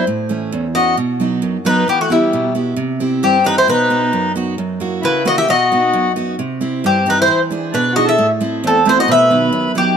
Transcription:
0.07 A2
0.29 E3 A3 C#4
0.52 E2
0.75 E3 A3 C#4 F#4 D#5
0.97 B2
1.20 F#3 B3 D#4
1.42 F#2
1.65 F#3 B3 D#4 B4
1.88 E3 B3 G4
2.00 A3 F#4
2.10 G3 B3 E4 G4
2.33 B2
2.55 B3 E4 G4
2.76 C3
3.00 C4 E4 G4
3.23 G2 C4 G4
3.44 C4 D#4 E4 G4 B4
3.57 E4 C5
3.68 B2 D#4 B4
3.90 B3 D#4 F#4
4.13 F#2
4.36 B3 D#4 F#4
4.58 F#2
4.80 A#3 E4 F#4
5.01 C#3 E4 B4
5.25 A#3 E4 F#4 D#5
5.38 G4 E5
5.48 B2 F#4 D#5
5.72 B3 D#4 F#4
5.93 F#2
6.16 B3 D#4 F#4
6.39 C3
6.61 C4 E4 G4
6.84 G2 C4 G4
7.06 C4 D#4 E4 G4 B4
7.20 E4 C5
7.28 E3
7.51 D4 E4 G#4
7.72 B2 D4 B4
7.93 E4 F#4 G#4 D#5
7.97 D4
8.05 A4 E5
8.18 A2
8.40 A3 C4 E4
8.64 E2 C4 A4
8.85 A3 C4 E4 C5
8.98 F#4 D#5
9.08 B2 B4 E5
9.30 D#3 F#3 B3
9.53 F#2
9.75 F#3 B3 D#4 G4

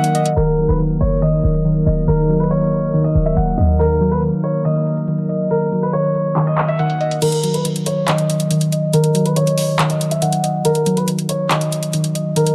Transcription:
Already playing: D#3 F#3 A#3 D#4 A#4 D#5 F#5
0.04 closed hi-hat
0.15 D#5, closed hi-hat
0.26 closed hi-hat
0.36 D#1 D#3 F#3 A#3 D#4 A#4, closed hi-hat
0.47 closed hi-hat
0.58 F#3, closed hi-hat
0.68 D#1 B4, closed hi-hat
0.79 D#3, closed hi-hat
0.90 closed hi-hat
1.00 F#1 C#5, closed hi-hat
1.22 D#3 D#5, closed hi-hat
1.33 closed hi-hat
1.43 D#1, closed hi-hat
1.54 closed hi-hat
1.65 D#3, closed hi-hat
1.75 closed hi-hat
1.86 D#1 D#5, closed hi-hat
2.08 D#1 D#3 A#4, closed hi-hat
2.18 closed hi-hat
2.29 F#3, closed hi-hat
2.40 B4, closed hi-hat
2.50 D#3 C#5, closed hi-hat
2.62 closed hi-hat
2.72 closed hi-hat
2.93 D#2 D#3, closed hi-hat
3.04 D#1 D#5, closed hi-hat
3.15 D#1, closed hi-hat
3.26 E5, closed hi-hat
3.36 D#1 D#3 F#5, closed hi-hat
3.47 closed hi-hat
3.58 D#2 D#5, closed hi-hat
3.79 D#3 A#4, closed hi-hat
3.89 closed hi-hat
4.01 F#3, closed hi-hat
4.11 B4, closed hi-hat
4.22 D#3, closed hi-hat
4.33 closed hi-hat
4.43 C#5, closed hi-hat
4.65 D#3 D#5, closed hi-hat
4.75 closed hi-hat
4.87 closed hi-hat
4.97 closed hi-hat
5.08 D#3, closed hi-hat
5.18 closed hi-hat
5.29 D#5, closed hi-hat
5.50 D#3 A#4, closed hi-hat
5.61 closed hi-hat
5.72 F#3, closed hi-hat
5.83 B4, closed hi-hat
5.93 D#3 C#5, closed hi-hat
6.04 closed hi-hat
6.15 closed hi-hat
6.36 D#3, clap, closed hi-hat
6.47 D#5, closed hi-hat
6.58 clap, closed hi-hat
6.68 E5, closed hi-hat
6.79 D#3 F#5, closed hi-hat
6.90 closed hi-hat
7.00 D#5, closed hi-hat
7.11 closed hi-hat
7.22 D#3 A#4, closed hi-hat, crash
7.32 closed hi-hat
7.43 F#3, closed hi-hat
7.54 B4, closed hi-hat
7.65 D#3, closed hi-hat
7.76 closed hi-hat
7.86 C#5, closed hi-hat
8.08 D#3 D#5, clap, closed hi-hat
8.18 closed hi-hat
8.30 closed hi-hat
8.40 closed hi-hat
8.51 D#3, closed hi-hat
8.61 closed hi-hat
8.72 D#5, closed hi-hat
8.93 D#3 A#4, closed hi-hat
9.04 closed hi-hat
9.15 F#3, closed hi-hat
9.26 B4, closed hi-hat
9.36 D#3 C#5, closed hi-hat
9.47 closed hi-hat
9.58 open hi-hat
9.79 D#3, clap, closed hi-hat
9.90 D#5, closed hi-hat
10.01 closed hi-hat
10.11 E5, closed hi-hat
10.22 D#3 F#5, closed hi-hat
10.32 closed hi-hat
10.43 D#5, closed hi-hat
10.65 D#3 A#4, closed hi-hat
10.75 closed hi-hat
10.86 F#3, closed hi-hat
10.97 B4, closed hi-hat
11.08 D#3, closed hi-hat
11.19 closed hi-hat
11.29 C#5, closed hi-hat
11.51 D#3, clap, closed hi-hat
11.61 closed hi-hat
11.72 closed hi-hat
11.83 closed hi-hat
11.93 D#3, closed hi-hat
12.04 closed hi-hat
12.15 D#5, closed hi-hat
12.36 D#3 A#4, closed hi-hat
12.47 closed hi-hat

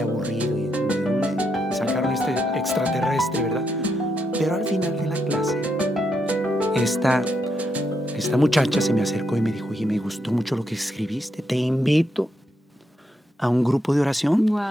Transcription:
Already playing: D3 D4 B4
0.08 C5
0.24 B4, maracas
0.40 D3 F#4, maracas
0.73 D4 C5, maracas
0.89 G3 B4, maracas
1.06 G3 D5
1.22 B4 E5, maracas
1.38 G4 A4 F#5, maracas
1.54 B4 G5
1.71 G4 D5, maracas
1.87 C4 B4 C5 E5, maracas
2.03 G5 B5
2.20 F#5 A5, maracas
2.36 C4 E5 G5, maracas
2.53 A5
2.69 C5 E5, maracas
2.85 E3 C5 G5, maracas
3.02 E3 A5
3.18 G4 C5 B5
3.34 E4 G5, maracas
3.51 G4
3.67 E4, maracas
3.84 G3 G4, maracas
4.00 F#5
4.17 E5, maracas
4.33 G3 B4, maracas
4.49 E5
4.66 G4, maracas
4.82 D3 G4, maracas
4.99 D3
5.15 F#4 B4, maracas
5.31 D4 E4 A4, maracas
5.48 F#4 B4
5.63 D4 C5, maracas
5.79 G3 F#4 G4 D5, maracas
5.96 E5 F#5
6.12 D5 E5
6.29 G3 B4, maracas
6.44 G4 E5
6.60 G4 A4, maracas
6.76 B3 G4 B4, maracas
6.95 B3
7.10 D5 G5, maracas
7.26 B4 C5, maracas
7.43 D5
7.59 B4, maracas
7.75 D3 D4 D5, maracas
7.91 C5
8.08 B4, maracas
8.24 D3 F#4, maracas
8.57 D4, maracas
8.74 G3 D4 G4 B4, maracas
8.78 G4 G5
8.82 G5

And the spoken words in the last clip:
aburrido. ¿Y de dónde sacaron este extraterrestre, verdad? Pero al final de la clase, esta, esta muchacha se me acercó y me dijo, oye, me gustó mucho lo que escribiste, te invito a un grupo de oración,